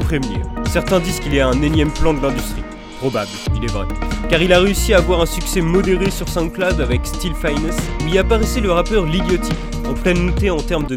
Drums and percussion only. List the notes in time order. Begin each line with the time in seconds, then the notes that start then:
0.01 kick, high bongo
0.22 closed hi-hat, high bongo
0.35 kick
0.57 high bongo
0.65 kick, cross-stick, closed hi-hat, high conga
0.78 high bongo
0.87 snare, low conga
1.09 closed hi-hat, high bongo, low conga
1.21 closed hi-hat
1.31 high bongo
1.52 closed hi-hat, low conga
1.64 high bongo
1.74 kick
1.86 high bongo
1.95 closed hi-hat
2.17 high bongo
2.29 cross-stick
2.38 cross-stick, closed hi-hat, high bongo, high conga
3.47 kick
3.68 closed hi-hat, high bongo
3.90 high bongo
4.02 cross-stick
4.11 cross-stick, closed hi-hat, high conga
4.24 high bongo
4.33 snare, low conga
4.46 high bongo
4.54 closed hi-hat, low conga
4.67 cross-stick, closed hi-hat
4.77 high bongo
4.97 closed hi-hat, high bongo, low conga
5.32 high bongo
5.41 closed hi-hat
5.53 high bongo
5.74 cross-stick
5.83 cross-stick, closed hi-hat, high bongo, high conga
6.05 snare, high bongo, low conga
6.27 closed hi-hat, low conga
6.39 closed hi-hat, high bongo
6.61 cross-stick, high bongo
6.70 closed hi-hat, low conga
6.83 cross-stick
6.92 kick, high bongo
7.14 closed hi-hat, high bongo
7.47 cross-stick, high bongo
7.56 cross-stick, closed hi-hat, high conga
7.68 high bongo
7.78 snare, low conga
8.00 closed hi-hat, high bongo, low conga
8.12 cross-stick, closed hi-hat
8.21 high bongo
8.43 closed hi-hat, low conga
8.55 high bongo
8.77 high bongo
8.86 closed hi-hat
9.08 high bongo
9.20 cross-stick
9.29 cross-stick, closed hi-hat, high bongo, high conga
9.51 snare, low conga
9.63 high bongo
9.72 closed hi-hat, low conga
9.84 closed hi-hat, high bongo
10.06 cross-stick
10.16 closed hi-hat, high bongo, low conga
10.28 cross-stick
10.37 kick
10.59 closed hi-hat, high bongo
10.81 high bongo